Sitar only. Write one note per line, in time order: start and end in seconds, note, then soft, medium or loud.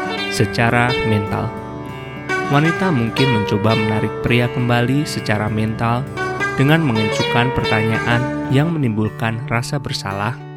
0.10 0.16 A4 medium
0.17 0.88 G4 medium
0.89 1.69 A4 medium
2.29 2.64 F#4 medium
2.65 3.19 G4 medium
3.18 3.69 A#4 medium
3.69 4.99 A4 medium
6.17 6.40 F#4 medium
6.40 6.96 G4 medium
6.95 7.11 A4 medium
7.12 7.19 C#5 medium
7.19 7.63 A#4 medium
7.64 7.95 A4 medium
7.94 8.10 G4 medium
8.10 8.71 D4 medium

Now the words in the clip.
Secara mental. Wanita mungkin mencoba menarik pria kembali secara mental dengan mengencukan pertanyaan yang menimbulkan rasa bersalah